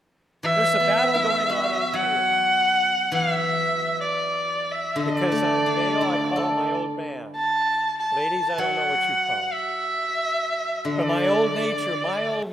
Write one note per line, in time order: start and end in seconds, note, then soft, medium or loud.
0.43 2.51 E3 soft
0.43 1.96 E5 medium
0.80 2.18 B3 soft
1.15 2.52 E4 soft
1.50 2.86 F#4 soft
1.94 4.00 F#3 soft
1.94 3.16 F#5 medium
3.12 5.17 E3 soft
3.12 3.34 F5 medium
3.34 4.00 E5 medium
4.01 4.73 D5 medium
4.71 5.01 E5 medium
4.96 7.03 D3 soft
4.96 5.18 D#5 medium
5.18 6.79 D5 medium
5.32 6.70 A3 soft
5.66 7.04 D4 soft
6.01 7.39 E4 soft
6.36 7.75 A4 soft
7.37 7.94 A5 medium
8.00 8.61 A5 medium
8.58 10.72 F#3 soft
8.58 9.54 F#5 medium
9.53 10.88 E5 medium
10.85 12.43 D3 soft
10.85 11.06 D#5 medium
11.06 12.43 D5 medium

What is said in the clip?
There's a battle going on in here. Because I'm male, I call it my old man. Ladies, I don't know what you call it. But my old nature, my old